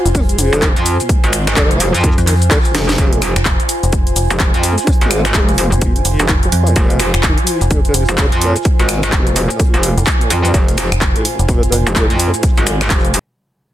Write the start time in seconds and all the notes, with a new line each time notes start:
Already playing: F4 C5 G#5
0.05 F1, closed hi-hat, shaker
0.15 kick, closed hi-hat, shaker
0.29 closed hi-hat, shaker
0.38 F1, open hi-hat, shaker
0.53 F1, closed hi-hat, shaker
0.62 kick, clap, closed hi-hat, shaker
0.76 F2, closed hi-hat, shaker
0.86 open hi-hat, shaker
1.00 closed hi-hat, shaker
1.09 kick, closed hi-hat, shaker
1.24 G#1, closed hi-hat, shaker
1.33 finger snap, open hi-hat, shaker
1.47 finger snap, closed hi-hat, shaker
1.56 F1, kick, clap, closed hi-hat, shaker
1.71 closed hi-hat, shaker
1.80 F1, open hi-hat, shaker
1.94 F2, closed hi-hat, shaker
2.04 kick, closed hi-hat, shaker
2.18 F2, closed hi-hat, shaker
2.27 clap, open hi-hat, shaker
2.42 closed hi-hat, shaker
2.51 kick, clap, closed hi-hat, shaker
2.65 closed hi-hat, shaker
2.75 F1, snare, open hi-hat, shaker
2.89 snare, closed hi-hat, shaker
2.98 F1, kick, closed hi-hat, shaker
3.13 closed hi-hat, shaker
3.22 finger snap, open hi-hat, shaker
3.36 F1, finger snap, closed hi-hat, shaker
3.45 kick, clap, closed hi-hat, shaker
3.60 closed hi-hat, shaker
3.69 open hi-hat, shaker
3.83 F1, closed hi-hat, shaker
3.93 kick, closed hi-hat, shaker
4.07 closed hi-hat, shaker
4.16 F1, open hi-hat, shaker
4.30 F1, closed hi-hat, shaker
4.40 kick, clap, closed hi-hat, shaker
4.54 F2, closed hi-hat, shaker
4.63 open hi-hat, shaker
4.78 closed hi-hat, shaker
4.87 kick, closed hi-hat, shaker
5.01 G#1, closed hi-hat, shaker
5.11 finger snap, open hi-hat, shaker
5.25 finger snap, closed hi-hat, shaker
5.34 F1, kick, clap, closed hi-hat, shaker
5.49 closed hi-hat, shaker
5.58 F1, open hi-hat, shaker
5.72 F1, closed hi-hat, shaker
5.82 kick, closed hi-hat, shaker
5.96 closed hi-hat, shaker
6.05 F1, open hi-hat, shaker
6.19 F1, closed hi-hat, shaker
6.28 F1, kick, clap, closed hi-hat, shaker
6.43 closed hi-hat, shaker
6.52 F2, open hi-hat, shaker
6.67 closed hi-hat, shaker
6.76 F1, kick, closed hi-hat, shaker
6.90 closed hi-hat, shaker
7.00 finger snap, open hi-hat, shaker
7.14 F1, finger snap, closed hi-hat, shaker
7.23 kick, clap, closed hi-hat, shaker
7.38 closed hi-hat, shaker
7.47 open hi-hat, shaker
7.61 F1, closed hi-hat, shaker
7.71 kick, closed hi-hat, shaker
7.85 closed hi-hat, shaker
7.94 F1, open hi-hat, shaker
8.09 F1, closed hi-hat, shaker
8.18 kick, clap, closed hi-hat, shaker
8.32 F2, closed hi-hat, shaker
8.42 open hi-hat, shaker
8.56 closed hi-hat, shaker
8.65 kick, closed hi-hat, shaker
8.79 G#1, closed hi-hat, shaker
8.89 finger snap, open hi-hat, shaker
9.03 finger snap, closed hi-hat, shaker
9.12 F1, kick, clap, closed hi-hat, shaker
9.27 closed hi-hat, shaker
9.36 F1, open hi-hat, shaker
9.50 closed hi-hat, shaker
9.60 kick, closed hi-hat, shaker
9.74 F1, closed hi-hat, shaker
9.83 open hi-hat, shaker
9.97 F1, closed hi-hat, shaker
10.07 kick, clap, closed hi-hat, shaker
10.21 closed hi-hat, shaker
10.30 F2, open hi-hat, shaker
10.45 closed hi-hat, shaker
10.54 F1, kick, closed hi-hat, shaker
10.68 closed hi-hat, shaker
10.78 finger snap, open hi-hat, shaker
10.92 F1, finger snap, closed hi-hat, shaker
11.01 kick, clap, closed hi-hat, shaker
11.16 closed hi-hat, shaker
11.25 open hi-hat, shaker
11.39 F1, closed hi-hat, shaker
11.49 kick, closed hi-hat, shaker
11.63 closed hi-hat, shaker
11.72 F1, open hi-hat, shaker
11.87 F1, closed hi-hat, shaker
11.96 kick, clap, closed hi-hat, shaker
12.10 F2, closed hi-hat, shaker
12.20 open hi-hat, shaker
12.34 closed hi-hat, shaker
12.43 kick, closed hi-hat, shaker
12.57 G#1, closed hi-hat, shaker
12.67 finger snap, open hi-hat, shaker
12.81 finger snap, closed hi-hat, shaker
12.90 F1, kick, clap, closed hi-hat, shaker
13.05 closed hi-hat, shaker
13.14 F1, open hi-hat, shaker